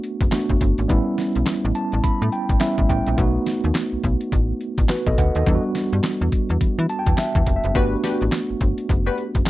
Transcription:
0.00 0.28 A3 medium
0.00 0.29 B3 medium
0.00 0.29 D4 medium
0.00 0.29 F#4 medium
0.00 closed hi-hat medium
0.21 0.29 F#1 medium
0.21 kick loud
0.21 closed hi-hat medium
0.32 0.89 A3 medium
0.32 0.88 B3 soft
0.32 0.89 D4 soft
0.32 0.90 F#4 medium
0.32 snare loud
0.32 clap medium
0.32 closed hi-hat medium
0.49 0.58 G1 medium
0.49 kick loud
0.61 0.73 G1 medium
0.61 kick medium
0.61 closed hi-hat medium
0.78 0.87 G#1 medium
0.78 closed hi-hat soft
0.88 1.02 A1 loud
0.88 2.57 G3 medium
0.88 2.57 B3 medium
0.88 2.58 C#4 medium
0.88 2.58 E4 medium
0.88 kick loud
0.88 closed hi-hat medium
1.18 snare medium
1.18 closed hi-hat medium
1.35 1.44 B1 medium
1.35 closed hi-hat soft
1.46 snare loud
1.46 clap medium
1.46 closed hi-hat medium
1.65 1.72 A1 medium
1.75 2.02 A5 medium
1.75 closed hi-hat medium
1.92 2.01 A1 medium
1.92 closed hi-hat medium
2.04 2.11 A2 soft
2.04 2.30 B5 medium
2.04 kick medium
2.04 closed hi-hat medium
2.22 2.30 A2 loud
2.32 2.59 G5 medium
2.32 closed hi-hat medium
2.49 2.58 A1 medium
2.49 kick loud
2.49 closed hi-hat soft
2.60 3.18 G3 medium
2.60 3.16 B3 soft
2.60 3.18 C#4 medium
2.60 3.18 E4 medium
2.60 2.87 E5 medium
2.60 snare loud
2.60 clap medium
2.60 closed hi-hat medium
2.78 2.86 A1 medium
2.78 kick loud
2.89 3.02 A1 loud
2.89 3.16 G5 medium
2.89 kick medium
2.89 closed hi-hat medium
3.07 3.15 A#1 medium
3.07 closed hi-hat medium
3.17 3.39 B1 loud
3.17 5.42 A3 medium
3.17 5.42 B3 medium
3.17 5.43 D#4 medium
3.17 4.87 F#4 medium
3.17 kick loud
3.17 closed hi-hat medium
3.46 snare medium
3.46 closed hi-hat medium
3.64 3.72 D#2 medium
3.64 closed hi-hat medium
3.75 snare loud
3.75 clap medium
3.75 closed hi-hat medium
3.93 3.97 B1 soft
4.03 4.16 B1 medium
4.03 kick medium
4.03 closed hi-hat medium
4.21 closed hi-hat soft
4.32 4.53 A1 medium
4.32 kick medium
4.32 closed hi-hat medium
4.61 closed hi-hat medium
4.78 4.86 A1 medium
4.78 kick loud
4.78 closed hi-hat soft
4.89 5.06 F#4 medium
4.89 5.06 B4 medium
4.89 snare loud
4.89 clap medium
4.89 closed hi-hat medium
5.07 5.15 B1 medium
5.07 5.18 A4 medium
5.07 5.17 D#5 medium
5.07 kick loud
5.18 5.31 D2 medium
5.18 5.35 B4 medium
5.18 5.34 F#5 medium
5.18 kick medium
5.18 closed hi-hat medium
5.35 5.44 D#2 medium
5.35 5.63 A4 medium
5.35 5.63 D#5 medium
5.35 closed hi-hat soft
5.46 5.59 E2 loud
5.46 7.71 G3 medium
5.46 7.71 B3 medium
5.46 7.71 D4 medium
5.46 5.55 E4 medium
5.46 kick loud
5.46 closed hi-hat medium
5.55 7.75 F#4 medium
5.75 snare medium
5.75 closed hi-hat medium
5.93 6.01 G2 medium
5.93 closed hi-hat medium
6.03 snare loud
6.03 clap medium
6.03 closed hi-hat medium
6.21 6.29 E2 medium
6.32 kick medium
6.32 closed hi-hat medium
6.49 6.58 E2 medium
6.49 closed hi-hat soft
6.61 6.68 E3 soft
6.61 kick loud
6.61 closed hi-hat medium
6.79 6.87 E3 loud
6.89 6.98 A5 medium
6.89 closed hi-hat medium
6.99 7.17 G5 medium
7.06 7.15 E2 medium
7.06 kick loud
7.06 closed hi-hat medium
7.18 7.53 E5 medium
7.18 snare loud
7.18 clap medium
7.18 closed hi-hat medium
7.35 7.43 E2 loud
7.35 kick loud
7.46 7.59 F1 medium
7.46 kick medium
7.46 closed hi-hat medium
7.56 7.74 E5 medium
7.64 7.72 F#1 medium
7.64 closed hi-hat soft
7.74 7.96 G1 medium
7.74 9.49 A3 medium
7.74 9.49 B3 medium
7.74 7.96 D4 medium
7.74 9.49 D4 medium
7.74 7.96 F#4 medium
7.74 9.16 F#4 medium
7.74 7.96 G4 medium
7.74 7.96 B4 loud
7.74 kick loud
7.74 closed hi-hat medium
8.04 8.24 D4 medium
8.04 8.24 F#4 medium
8.04 8.24 G4 medium
8.04 8.25 B4 medium
8.04 snare medium
8.04 closed hi-hat medium
8.21 8.30 A1 medium
8.21 closed hi-hat medium
8.32 snare loud
8.32 clap medium
8.32 closed hi-hat medium
8.50 8.55 G1 soft
8.61 8.73 G1 medium
8.61 kick medium
8.61 closed hi-hat medium
8.78 closed hi-hat soft
8.89 9.10 F#1 loud
8.89 kick medium
8.89 closed hi-hat medium
9.06 9.23 D4 medium
9.06 9.23 F#4 medium
9.06 9.23 G4 medium
9.06 9.23 B4 medium
9.18 closed hi-hat medium
9.35 9.43 F#1 medium
9.35 kick medium
9.35 closed hi-hat medium

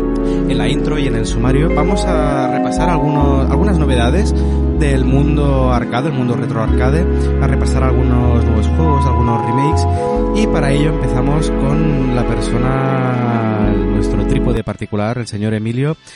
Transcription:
0.00 1.23 D#1 loud
0.00 1.43 D#3 medium
0.00 3.15 F#3 medium
0.00 1.43 A3 medium
0.00 1.39 C#4 medium
0.00 1.41 C#4 medium
0.00 1.40 F4 medium
0.00 1.42 F#4 medium
0.00 1.43 A4 medium
1.28 1.44 F#1 medium
1.42 2.28 G#1 loud
1.42 10.10 G#3 medium
1.42 3.14 C4 medium
1.42 3.17 C4 medium
1.42 3.15 D#4 medium
1.48 3.17 F#4 medium
1.48 3.18 G#4 medium
1.70 1.87 C5 medium
1.88 2.13 G#4 medium
1.88 2.29 D#5 medium
2.13 2.31 F#4 medium
2.31 2.56 D#4 medium
2.31 2.72 F#5 medium
2.57 3.16 C4 medium
2.76 3.00 F#1 medium
2.76 3.17 A5 medium
3.15 10.10 C#3 medium
3.15 6.63 E3 medium
3.15 6.61 B3 medium
3.15 10.10 B3 medium
3.15 6.62 D#4 medium
3.20 4.71 C#2 loud
3.20 6.63 E4 medium
3.20 6.65 G#4 medium
4.76 5.76 B1 medium
6.64 8.19 C#2 loud
6.64 10.09 B3 medium
6.64 10.10 D#4 medium
6.64 10.11 F4 loud
6.69 8.81 F4 medium
6.69 8.83 G#4 medium
8.23 9.24 D#2 medium
8.85 9.25 B5 medium
9.27 9.51 F4 medium
9.27 9.68 G#5 medium
9.52 9.93 G#4 medium
9.72 9.95 F2 loud
9.72 10.12 F5 medium
9.96 10.37 B4 medium
10.10 13.56 A3 medium
10.10 13.58 C#4 medium
10.15 11.66 F#1 loud
10.15 14.57 F#3 medium
10.15 14.57 A3 medium
10.15 14.57 E4 medium
10.15 13.59 E4 medium
10.15 14.57 G#4 medium
10.19 13.60 G#4 medium
11.71 12.72 E1 medium
13.59 14.57 A3 medium
13.59 14.57 C#4 medium
13.63 14.57 F#1 loud
13.63 14.57 E4 medium
13.67 14.57 G#4 medium

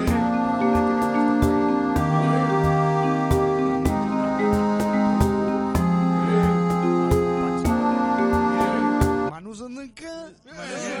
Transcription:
0.07 1.95 F3 medium
0.07 0.57 A#3 medium
0.07 3.82 A#3 medium
0.07 1.95 D4 medium
0.07 cajon bass soft
0.07 cajon slap soft
0.34 0.61 C4 medium
0.61 1.11 A#3 medium
0.61 1.15 G4 medium
0.75 cajon bass soft
0.75 cajon slap soft
1.02 cajon slap soft
1.14 1.92 A#3 medium
1.14 1.42 D4 medium
1.14 cajon slap soft
1.29 cajon slap soft
1.42 1.69 G4 medium
1.42 cajon bass soft
1.69 1.96 C4 medium
1.95 3.83 D#3 medium
1.95 2.46 D#3 medium
1.95 3.83 G4 medium
1.95 cajon bass soft
1.95 cajon slap soft
2.23 2.50 C4 medium
2.49 3.00 D#3 medium
2.49 3.04 G4 medium
2.64 cajon bass soft
2.64 cajon slap soft
3.03 3.31 C4 medium
3.03 3.81 D#4 medium
3.03 cajon slap soft
3.18 cajon slap soft
3.31 3.58 G4 medium
3.31 cajon bass medium
3.59 3.85 C4 medium
3.85 5.73 G#3 medium
3.85 4.35 G#3 medium
3.85 7.61 C4 medium
3.85 5.73 D#4 medium
3.85 cajon bass soft
3.85 cajon slap soft
4.12 4.39 C4 medium
4.39 4.89 G#3 medium
4.39 4.94 G#4 medium
4.53 cajon bass soft
4.80 cajon slap soft
4.93 5.71 G#3 medium
4.93 5.21 C4 medium
5.07 cajon slap soft
5.21 5.48 G4 medium
5.21 cajon bass medium
5.47 5.75 C4 medium
5.47 cajon slap soft
5.74 7.63 F3 medium
5.74 6.25 F3 medium
5.74 7.63 G#4 medium
5.74 cajon bass soft
5.74 cajon slap soft
6.02 6.29 C4 medium
6.29 6.80 F3 medium
6.29 6.84 G#4 medium
6.43 cajon bass soft
6.43 cajon slap soft
6.70 cajon slap soft
6.83 7.11 C4 medium
6.83 7.61 F4 medium
6.83 cajon slap soft
6.98 cajon slap soft
7.11 7.38 G#4 medium
7.11 cajon bass medium
7.38 7.65 C4 medium
7.65 9.30 F3 medium
7.65 8.15 A#3 medium
7.65 9.30 A#3 medium
7.65 9.30 D4 medium
7.65 cajon bass soft
7.65 cajon slap soft
7.92 8.19 C4 medium
8.18 8.69 A#3 medium
8.18 8.73 G4 medium
8.33 cajon bass soft
8.33 cajon slap soft
8.60 cajon slap soft
8.73 9.30 A#3 medium
8.73 9.01 D4 medium
8.73 cajon slap soft
8.87 cajon slap soft
9.00 9.28 G4 medium
9.00 cajon bass medium

